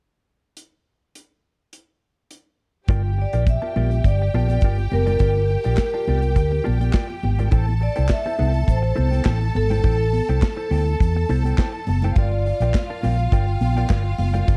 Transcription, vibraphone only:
0, 0, Header, 1, 2, 480
1, 0, Start_track
1, 0, Tempo, 579151
1, 478, Time_signature, 4, 2, 24, 8
1, 12068, End_track
2, 0, Start_track
2, 0, Title_t, "Vibraphone"
2, 0, Program_c, 0, 11
2, 2665, Note_on_c, 0, 74, 81
2, 2766, Note_off_c, 0, 74, 0
2, 2894, Note_on_c, 0, 76, 81
2, 3332, Note_off_c, 0, 76, 0
2, 3361, Note_on_c, 0, 74, 71
2, 3805, Note_off_c, 0, 74, 0
2, 4088, Note_on_c, 0, 70, 94
2, 5488, Note_off_c, 0, 70, 0
2, 6489, Note_on_c, 0, 74, 81
2, 6729, Note_off_c, 0, 74, 0
2, 6729, Note_on_c, 0, 76, 97
2, 7206, Note_on_c, 0, 72, 64
2, 7216, Note_off_c, 0, 76, 0
2, 7647, Note_off_c, 0, 72, 0
2, 7927, Note_on_c, 0, 69, 104
2, 9328, Note_off_c, 0, 69, 0
2, 10091, Note_on_c, 0, 74, 83
2, 10557, Note_on_c, 0, 77, 83
2, 10577, Note_off_c, 0, 74, 0
2, 11042, Note_on_c, 0, 79, 78
2, 11051, Note_off_c, 0, 77, 0
2, 11757, Note_on_c, 0, 77, 93
2, 11781, Note_off_c, 0, 79, 0
2, 12068, Note_off_c, 0, 77, 0
2, 12068, End_track
0, 0, End_of_file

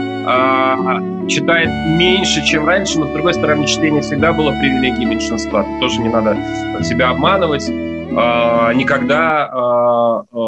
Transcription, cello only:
0, 0, Header, 1, 2, 480
1, 0, Start_track
1, 0, Tempo, 855920
1, 919, Time_signature, 6, 3, 24, 8
1, 3319, Tempo, 877193
1, 5169, End_track
2, 0, Start_track
2, 0, Title_t, "Cello"
2, 0, Program_c, 0, 42
2, 0, Note_on_c, 0, 61, 78
2, 199, Note_on_c, 0, 64, 76
2, 207, Note_off_c, 0, 61, 0
2, 438, Note_on_c, 0, 66, 61
2, 446, Note_off_c, 0, 64, 0
2, 675, Note_on_c, 0, 64, 66
2, 683, Note_off_c, 0, 66, 0
2, 917, Note_off_c, 0, 64, 0
2, 921, Note_on_c, 0, 62, 73
2, 1636, Note_on_c, 0, 66, 85
2, 1644, Note_off_c, 0, 62, 0
2, 2354, Note_on_c, 0, 64, 63
2, 2362, Note_off_c, 0, 66, 0
2, 4513, Note_on_c, 0, 68, 64
2, 4521, Note_off_c, 0, 64, 0
2, 5169, Note_off_c, 0, 68, 0
2, 5169, End_track
0, 0, End_of_file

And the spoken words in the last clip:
а, читает меньше, чем раньше, но, с другой стороны, чтение всегда было привилегией меньшинства. Тут тоже не надо себя обманывать. А, никогда, а,